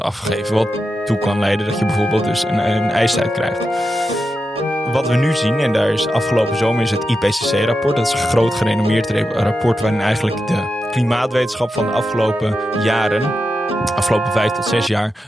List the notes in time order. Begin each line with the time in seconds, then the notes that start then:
0.25 G#2 G#3 D#4 C5
0.29 G#2 G#4 C5
0.73 G#3 D#4 G#4 C5
0.78 D#5
1.22 G#3 D#4 G#4 C5
1.26 G#5
1.70 F3 G#3 F4 G#4 C5
1.74 F3 G5
2.18 G#3 F4 G#4 C5
2.22 F5
3.13 F3 A#3 F4 A#4
3.17 A#4 C#5
3.60 A#3 F4 A#4
3.65 A#4 F5
4.09 C#3 A#3 F4 A#4 A#5
4.13 A#4
4.36 G#4
4.56 D#3 D#4 G4 A#4
4.60 G4 G5
5.04 D#4 G4 A#4
5.08 D#5
5.99 D#4 G4 A#4
6.03 G4 D#5
6.46 D#4 G4 A#4 G5
6.51 G4
6.94 D#4 G4 A#4 A#5
7.41 C#3 F4 G#4 C#5
7.45 C#3 F4 C#5
7.88 F4 G#4 C#5
7.92 F5
8.40 F3 A#5
8.85 D#3 D#4 G#4 A#4
8.89 D#5
9.37 F5
9.80 D#4 A#4 G5
9.85 D#3 A#4
10.30 G#2 D#4 G#4 C5 G#5
10.82 D#5
11.07 C#5
11.30 C5
11.54 D#5
11.76 G#3 C4 D#4 D#5
11.80 G#2
12.28 D#4 D#5
12.51 G4
12.73 G#3 C4 D#4 G#4
12.77 D#5
13.21 F3 G#3 C4 F4 G4 G#5
13.69 G#3 C4 F4
13.73 G#5
14.66 F3 A#3 C#4 F4 A#5